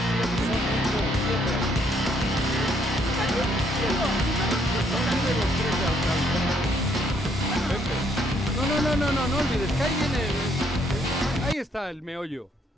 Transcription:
Already playing: A#1 A#2 F3 A#3
0.23 A#1, snare, crash
0.37 A#1 A#2 F3 A#3, kick
0.52 C1 C2 G2 C3, kick, crash
0.69 C1
0.84 C1, snare, crash
0.98 C2 G2 C3, kick
1.14 C1, kick, crash
1.45 C1, snare
1.58 C1 C2 G2 C3, snare
1.74 C1 C2 G2 C3, kick, crash
1.90 C1, crash
2.06 C1 C2 G2 C3, snare, crash
2.21 C1 C2 G2 C3, kick, crash
2.37 C1 C2 G2 C3, kick, crash
2.51 C1, crash
2.67 C1 C2 G2 C3, snare, crash
2.83 C1 C2 G2 C3, crash
2.97 C1 C2 G2 C3, kick, crash
3.13 C1, crash
3.28 C1 C2 G2 C3, snare, crash
3.43 C1 C2 G2 C3, kick, crash
3.58 C1 C2 G2 C3, kick, crash
3.74 C1, crash
3.89 C1 C2 G2 C3, snare, crash
4.04 C1 C2 G2 C3, crash
4.19 D1 A#2 F3 A#3, kick, crash
4.36 D1, crash
4.51 D1 A#2 F3 A#3, snare, crash
4.66 D1 A#2 F3 A#3, kick, crash
4.80 D1 A#2 F3 A#3, kick, crash
4.96 D1, crash
5.11 D1 A#2 F3 A#3, snare, crash
5.26 D1 A#2 F3 A#3, crash
5.41 F1 F2 C3 F3, kick, crash
5.57 F1, crash
5.72 F1 F2 C3 F3, snare, crash
5.86 F1 F2 C3 F3, kick, crash
6.02 F1 F2 C3 F3, kick, crash
6.18 F1, crash
6.33 F1 F2 C3 F3, snare
6.48 F1 F2 C3 F3, snare
6.63 C1 C2 G2 C3, kick, open hi-hat
6.79 C1 C2 G2
6.93 C1 C2 G2 C3, snare, open hi-hat
7.10 C1 C2 G2, kick
7.24 C1 C2 G2, kick, open hi-hat
7.40 C2 G2 C3
7.54 C1 C2 G2, snare, open hi-hat
7.70 C1 C2 G2, kick
7.85 C1 C2 G2 C3, kick, open hi-hat
8.01 C1 C2 G2
8.17 C1 C2 G2 C3, snare, open hi-hat
8.32 C1 C2 G2, kick
8.46 C1 C2 G2, kick, open hi-hat
8.63 C2 G2 C3
8.77 C1 C2 G2, snare, open hi-hat
8.93 E1 C2 G2, kick
9.07 F1 F2 C3 F3, kick, open hi-hat
9.22 F1 F2 C3
9.38 F1 F2 C3 F3, snare, open hi-hat
9.54 F1 F2 C3, kick
9.68 F1 F2 C3, kick, open hi-hat
9.84 F2 C3 F3
10.00 F1 F2 C3, snare, open hi-hat
10.15 F1 F2 C3, kick
10.30 F1 F2 C3 F3, kick, open hi-hat
10.45 F1 F2 C3
10.59 F1 F2 C3 F3, snare, open hi-hat
10.75 F1 F2 C3, kick
10.89 F1 F2 C3, kick, open hi-hat
11.04 F2 C3 F3
11.19 F1 F2 C3, snare, open hi-hat
11.35 A#1 F2 C3, kick
11.49 C2

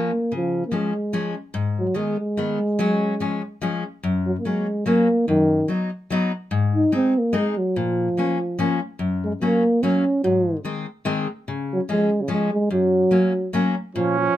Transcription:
Already playing: F3 A#3 C#4
0.32 C#3 F3
0.67 A#3
0.72 F3 G#3 C#4
1.13 F3 G#3 C#4
1.54 G#2
1.79 F#3
1.94 D#3 G#3 B3
2.20 G#3
2.37 D#3 G#3 B3
2.79 F#3 G#3 C#4
3.20 F3 G#3 C#4
3.62 F3 G#3 C#4
4.03 F#2
4.26 F#3
4.39 A#3
4.45 F#3 G#3 A#3 C#4
4.86 F#3 A#3 C#4
5.28 F#2 D#3
5.68 F#3 B3 D#4
6.10 F#3 B3 D#4
6.51 G#2
6.75 D#4
6.92 G#3 C4 D#4
7.18 A#3
7.33 G#3 C4 D#4
7.58 F#3
7.76 A#2 F3
8.17 F3 A#3 C#4
8.59 F3 A#3 C#4
8.99 F#2
9.24 G#3
9.41 F#3 A#3 C#4
9.83 F#3 A#3 C#4
10.24 G#2 F#3
10.65 D#3 G#3 C4
11.05 D#3 G#3 C4
11.48 C#3
11.73 F#3
11.89 F3 G#3 C#4
12.21 C#3
12.28 F3 G#3 C#4
12.53 G#3
12.70 F#2 F#3
13.11 F#3 A#3 C#4
13.53 F#3 A#3 C#4
13.95 A#2 F3 C#4
14.19 F3

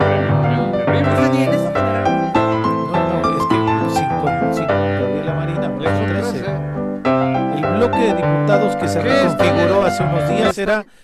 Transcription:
0.00 G1 G2 G4 B4 D5
0.16 D5
0.29 D1 D2
0.44 F5
0.58 F3 G3 B3
0.73 D5
0.87 G1 G2
1.04 G4 C5 E5
1.18 C3
1.47 E3 G3 C4 D5
1.75 G2 G4 C5 E5
2.05 E3 G3 C4 G5
2.35 A2 C5 E5 A5
2.52 B5
2.64 E3 A3 C4 C6
2.94 E2 C5 E5 A5
3.24 E3 A3 C4 D6
3.40 C6
3.50 A2 B5
3.67 A5
3.81 E3 A3 C4
3.96 G5
4.10 E2
4.27 F5
4.41 E3 A3 C4
4.57 E5
4.68 G2 G4 B4 D5
4.99 G3 B3 D4
5.27 D2
5.56 G3 B3 D4
5.86 G2
6.17 G3 B3 D4
6.47 D2
6.75 G3 B3 D4
7.05 C3 G4 C5 E5
7.21 F5
7.34 G3 C4 E4 G5
7.63 G2 G4 C5 E5
7.93 G3 C4 E4 A5
8.09 B4 D5 G5
8.23 D3
8.52 G3 B3 D4 B4 D5 F5
8.81 G2
9.10 G3 B3 D4 E5
9.39 G2 G4 B4 D5
9.56 D5
9.71 G3 B3 F4
9.86 F5
10.00 D2
10.16 D5
10.28 G3 B3 F4
10.45 G4 C5 E5

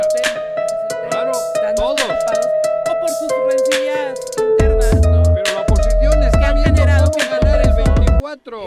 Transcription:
Already playing: D#5
0.03 closed hi-hat
0.10 closed hi-hat
0.17 closed hi-hat
0.25 clap, closed hi-hat
0.35 D#5
0.57 E5
0.69 closed hi-hat
0.90 B4, closed hi-hat
1.11 E5, closed hi-hat
1.33 open hi-hat
1.55 D#5, closed hi-hat
1.77 closed hi-hat
1.99 clap, closed hi-hat
2.09 E5
2.20 closed hi-hat
2.28 closed hi-hat
2.32 D#5, closed hi-hat
2.42 closed hi-hat
2.64 E5, closed hi-hat
2.86 E5, closed hi-hat
3.08 open hi-hat
3.29 C5, closed hi-hat
3.51 closed hi-hat
3.58 closed hi-hat
3.65 closed hi-hat
3.73 clap, closed hi-hat
3.94 B4
4.16 closed hi-hat
4.22 closed hi-hat
4.27 closed hi-hat
4.32 closed hi-hat
4.37 A4, closed hi-hat
4.59 E1 E5, kick, closed hi-hat
4.81 open hi-hat
4.92 E2, kick
5.03 D#5, closed hi-hat
5.25 closed hi-hat
5.46 clap, closed hi-hat
5.57 E5
5.68 E1, kick, closed hi-hat
5.76 D#5, closed hi-hat
5.83 closed hi-hat
5.90 closed hi-hat
6.01 G1
6.12 E5, closed hi-hat
6.33 E1 E5, kick, closed hi-hat
6.66 E2, kick
6.77 D#5, closed hi-hat
6.99 closed hi-hat
7.06 closed hi-hat
7.13 closed hi-hat
7.20 clap, closed hi-hat
7.31 D#5
7.42 E1, kick
7.53 E5
7.64 E1, kick, closed hi-hat
7.86 E1 B4, kick, closed hi-hat
7.97 kick
8.07 A1 E5, kick, closed hi-hat

